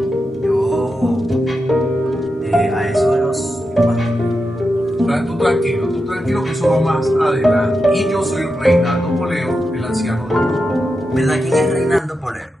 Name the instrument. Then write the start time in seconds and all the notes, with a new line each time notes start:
felt piano
Already playing: C3 G3 A#3 D#4 G4 C5
0.12 A#4
0.43 G4
0.72 D#4
1.02 A#3
1.30 C3
1.69 D#4 A#4
2.13 G4
2.53 G3 F5
2.94 G4 D#5
3.37 D#4
3.76 A#2 D5
4.19 F4
4.60 G4
4.99 A#3
5.40 G4 A#4
5.82 F4
6.24 C3
6.64 D#4 C5
7.05 G4
7.44 A#3 D#5
7.84 G4 D5
8.25 D#4
8.65 F2 C5
9.08 C4
9.48 F4
9.89 A3
10.30 F4 A4 A5 C6
10.36 F6
10.70 C4
11.12 C3
11.52 D#4 A#4
11.92 G4